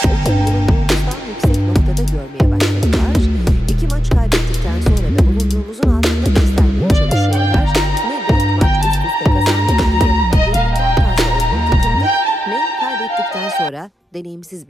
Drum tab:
HH |x-x-x---x-x---x-|x-xx----x-xx-x--|x-x-x---x-x---x-|x-xx----x-xx-x--|
CP |--------x-------|--------x-------|--------x-------|--------x-------|
SD |--------o-------|--------o--o----|--------o-------|--------o--o----|
BD |o-----o------o--|o-----o----o-o--|o-----o------o--|o-----o----o-o--|

HH |x-x-x---x-x---x-|x-xx----x-xx-x--|x-x-x---x-x---x-|----------------|
CP |--------x-------|--------x-------|--------x-------|----------------|
SD |--------o-------|--------o--o----|--------o-------|----------------|
BD |o-----o------o--|o-----o----o-o--|o-----o------o--|----------------|